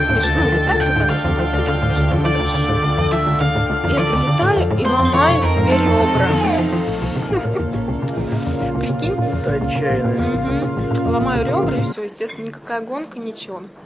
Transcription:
Already playing: sub bass D2, analog synth pad D3 D4 F4 A4 G5, lead electric guitar G5
0.09 analog synth bass A2
0.23 analog synth bass D2, lead electric guitar A5
0.38 analog synth bass F2
0.52 analog synth bass F3
0.67 analog synth bass D2
0.81 analog synth bass D3, lead electric guitar G5
0.95 analog synth bass A2
1.10 analog synth bass D2, lead electric guitar F5
1.24 analog synth bass F2
1.39 analog synth bass F3
1.53 analog synth bass D2
1.67 analog synth bass D3, lead electric guitar F5
1.82 analog synth bass A2
1.96 analog synth bass D2
2.11 analog synth bass F2
2.25 analog synth bass F3, lead electric guitar D5
2.39 analog synth bass D2
2.54 analog synth bass D3
2.68 analog synth bass A2
2.83 analog synth bass D2
2.97 analog synth bass F2
3.12 analog synth bass F3, lead electric guitar E5
3.26 analog synth bass D2
3.40 analog synth bass D3, lead electric guitar F5
3.55 analog synth bass A2
3.69 analog synth bass D2
3.84 analog synth bass F2
3.98 analog synth bass F3, lead electric guitar D5
4.13 analog synth bass D2
4.27 analog synth bass D3
4.42 analog synth bass A2
4.56 sub bass F2, analog synth bass F2, analog synth pad F3
4.70 analog synth bass A2
4.75 analog synth pad C4
4.85 analog synth bass A3, lead electric guitar C5
4.99 analog synth bass F2
5.14 analog synth bass F3, lead electric guitar C#5
5.20 analog synth pad D#4 F5
5.28 analog synth bass C3
5.43 analog synth bass F2, lead electric guitar A#4
5.57 analog synth bass A2
5.71 analog synth bass A3, lead electric guitar A4
5.86 analog synth bass F2
6.00 analog synth bass F2
6.15 analog synth bass C3
6.29 analog synth bass D#3
6.44 analog synth bass A3
6.58 analog synth bass F3
6.72 analog synth bass F3
6.87 analog synth bass A#1, analog synth pad A#2, synth texture A#4
6.98 analog synth bass C#2, analog synth pad A#3
7.16 analog synth bass C#3
7.30 analog synth bass A#1
7.44 analog synth bass A#2
7.49 analog synth pad C#3
7.59 analog synth bass F2
7.73 analog synth bass A#1
7.88 analog synth bass C#2
7.98 analog synth pad F4
8.02 analog synth bass C#3
8.17 analog synth bass A#1
8.31 analog synth bass A#2
8.46 analog synth bass F2
8.60 analog synth bass A#1
8.74 analog synth bass C#2
8.89 analog synth bass C#3
9.03 analog synth bass A#1
9.18 analog synth bass A#2
9.32 analog synth bass F2
9.47 analog synth bass A#1
9.61 analog synth bass C#2
9.75 analog synth bass C#3
9.90 analog synth bass A#1
10.04 analog synth bass A#2
10.19 analog synth bass F2
10.33 analog synth bass A#1
10.48 analog synth bass C#2
10.62 analog synth bass C#3
10.76 analog synth bass A#1
10.91 analog synth bass A#2
11.05 analog synth bass F2
11.20 analog synth bass A#1
11.34 analog synth bass C#2
11.48 analog synth bass C#3
11.63 analog synth bass A#1
11.77 analog synth bass A#2

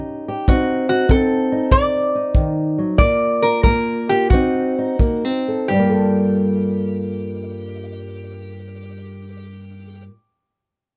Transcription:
Already playing: steel-string acoustic guitar D#3 C#4 D#4 G4
0.28 steel-string acoustic guitar G4
0.48 steel-string acoustic guitar D3 C4 D#4, resonator guitar played with a steel bar F#4, kick
0.89 steel-string acoustic guitar D#4, resonator guitar played with a steel bar F#4
1.09 steel-string acoustic guitar D3 C4, resonator guitar played with a steel bar A4, kick
1.52 steel-string acoustic guitar D#4
1.71 steel-string acoustic guitar D3, resonator guitar played with a steel bar D5, kick
2.15 steel-string acoustic guitar D#4
2.35 steel-string acoustic guitar D#3, kick
2.78 steel-string acoustic guitar F#3
2.98 steel-string acoustic guitar G2 A#3 F4, resonator guitar played with a steel bar D5, kick
3.42 steel-string acoustic guitar F4, resonator guitar played with a steel bar A#4
3.63 steel-string acoustic guitar G2 A#3, resonator guitar played with a steel bar A#4, kick
4.09 steel-string acoustic guitar F4, resonator guitar played with a steel bar G4
4.30 steel-string acoustic guitar D3 C4 D#4, resonator guitar played with a steel bar F#4, kick
4.79 steel-string acoustic guitar D#4
4.99 steel-string acoustic guitar D3 A#3, kick
5.25 steel-string acoustic guitar C4
5.48 steel-string acoustic guitar A4
5.68 steel-string acoustic guitar G2, resonator guitar played with a steel bar G4
5.74 steel-string acoustic guitar G3
5.79 steel-string acoustic guitar A#3
5.85 steel-string acoustic guitar F4
5.90 steel-string acoustic guitar A4

